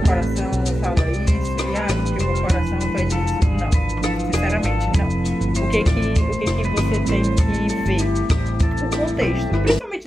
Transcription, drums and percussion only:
0.05 kick, closed hi-hat, shaker
0.22 shaker
0.36 closed hi-hat, shaker
0.53 shaker
0.66 closed hi-hat, shaker
0.83 shaker
0.97 kick, cross-stick, closed hi-hat, shaker
1.14 shaker
1.27 kick, closed hi-hat, shaker
1.45 shaker
1.58 cross-stick, closed hi-hat, shaker
1.75 shaker
1.89 cross-stick, closed hi-hat, shaker
2.06 shaker
2.19 closed hi-hat, shaker
2.36 shaker
2.49 kick, closed hi-hat, shaker
2.66 shaker
2.81 closed hi-hat, shaker
2.97 shaker
3.10 closed hi-hat, shaker
3.27 shaker
3.42 kick, closed hi-hat, shaker
3.58 shaker
3.72 kick, closed hi-hat, shaker
3.89 shaker
4.03 cross-stick, closed hi-hat, shaker
4.19 shaker
4.33 cross-stick, closed hi-hat, shaker
4.50 shaker
4.63 closed hi-hat, shaker
4.80 shaker
4.94 kick, closed hi-hat, shaker
5.10 shaker
5.25 closed hi-hat, shaker
5.41 shaker
5.55 closed hi-hat, shaker
5.73 shaker
5.86 kick, cross-stick, closed hi-hat, shaker
6.02 shaker
6.16 kick, closed hi-hat, shaker
6.33 shaker
6.46 cross-stick, closed hi-hat, shaker
6.64 shaker
6.77 cross-stick, closed hi-hat, shaker
6.94 shaker
7.06 closed hi-hat, shaker
7.24 shaker
7.37 kick, closed hi-hat, shaker
7.54 shaker
7.69 closed hi-hat, shaker
7.85 shaker
7.99 closed hi-hat, shaker
8.16 shaker
8.30 kick, cross-stick, closed hi-hat, shaker
8.46 shaker
8.59 kick, closed hi-hat, shaker
8.77 shaker
8.92 cross-stick, closed hi-hat, shaker
9.07 shaker
9.69 snare

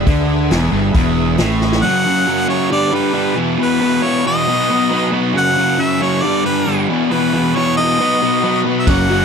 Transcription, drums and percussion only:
0.07 kick, open hi-hat
0.51 snare, open hi-hat
0.94 kick, open hi-hat
1.38 snare, open hi-hat
1.61 snare
1.72 snare
8.87 kick, crash

